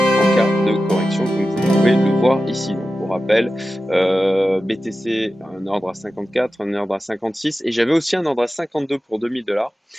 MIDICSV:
0, 0, Header, 1, 5, 480
1, 0, Start_track
1, 0, Key_signature, 0, "major"
1, 0, Tempo, 699301
1, 1111, Time_signature, 3, 2, 24, 8
1, 1111, Tempo, 744417
1, 5603, End_track
2, 0, Start_track
2, 0, Title_t, "Viola"
2, 0, Program_c, 0, 41
2, 0, Note_on_c, 0, 72, 113
2, 616, Note_off_c, 0, 72, 0
2, 5603, End_track
3, 0, Start_track
3, 0, Title_t, "Harmonica"
3, 0, Program_c, 1, 22
3, 0, Note_on_c, 1, 67, 99
3, 618, Note_off_c, 1, 67, 0
3, 5603, End_track
4, 0, Start_track
4, 0, Title_t, "Upright piano"
4, 0, Program_c, 2, 0
4, 0, Note_on_c, 2, 52, 87
4, 0, Note_on_c, 2, 60, 67
4, 141, Note_on_c, 2, 64, 67
4, 377, Note_on_c, 2, 67, 67
4, 607, Note_off_c, 2, 64, 0
4, 618, Note_on_c, 2, 64, 67
4, 850, Note_off_c, 2, 67, 0
4, 861, Note_on_c, 2, 67, 70
4, 1071, Note_on_c, 2, 55, 84
4, 1112, Note_off_c, 2, 52, 0
4, 1113, Note_off_c, 2, 60, 0
4, 1123, Note_on_c, 2, 60, 82
4, 1151, Note_off_c, 2, 64, 0
4, 1160, Note_off_c, 2, 67, 0
4, 1161, Note_on_c, 2, 64, 86
4, 1198, Note_on_c, 2, 67, 98
4, 4154, Note_off_c, 2, 55, 0
4, 4203, Note_off_c, 2, 60, 0
4, 4241, Note_off_c, 2, 64, 0
4, 4278, Note_off_c, 2, 67, 0
4, 5603, End_track
5, 0, Start_track
5, 0, Title_t, "Steel-string acoustic guitar"
5, 0, Program_c, 3, 25
5, 0, Note_on_c, 3, 48, 88
5, 0, Note_on_c, 3, 52, 90
5, 0, Note_on_c, 3, 55, 81
5, 0, Note_on_c, 3, 64, 89
5, 0, Note_on_c, 3, 67, 94
5, 137, Note_off_c, 3, 52, 0
5, 143, Note_off_c, 3, 55, 0
5, 145, Note_on_c, 3, 52, 71
5, 148, Note_off_c, 3, 48, 0
5, 151, Note_on_c, 3, 55, 70
5, 153, Note_off_c, 3, 64, 0
5, 154, Note_off_c, 3, 67, 0
5, 163, Note_on_c, 3, 64, 72
5, 165, Note_on_c, 3, 67, 75
5, 606, Note_off_c, 3, 52, 0
5, 609, Note_off_c, 3, 55, 0
5, 614, Note_on_c, 3, 52, 70
5, 617, Note_off_c, 3, 64, 0
5, 617, Note_on_c, 3, 55, 69
5, 625, Note_off_c, 3, 67, 0
5, 625, Note_on_c, 3, 64, 73
5, 633, Note_on_c, 3, 67, 84
5, 857, Note_off_c, 3, 67, 0
5, 859, Note_off_c, 3, 52, 0
5, 861, Note_off_c, 3, 55, 0
5, 865, Note_off_c, 3, 64, 0
5, 865, Note_on_c, 3, 67, 64
5, 872, Note_on_c, 3, 64, 55
5, 882, Note_on_c, 3, 55, 51
5, 1080, Note_on_c, 3, 48, 83
5, 1113, Note_on_c, 3, 52, 94
5, 1114, Note_off_c, 3, 67, 0
5, 1117, Note_off_c, 3, 64, 0
5, 1122, Note_off_c, 3, 55, 0
5, 1138, Note_on_c, 3, 55, 99
5, 1162, Note_on_c, 3, 64, 99
5, 1183, Note_on_c, 3, 67, 97
5, 4162, Note_off_c, 3, 48, 0
5, 4194, Note_off_c, 3, 52, 0
5, 4218, Note_off_c, 3, 55, 0
5, 4242, Note_off_c, 3, 64, 0
5, 4263, Note_off_c, 3, 67, 0
5, 5603, End_track
0, 0, End_of_file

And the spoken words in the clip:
en cas de correction, comme vous pouvez le voir ici. Donc pour rappel, euh, BTC, un ordre à 54, un ordre à 56, et j'avais aussi un ordre à 52 pour 2000 dollars.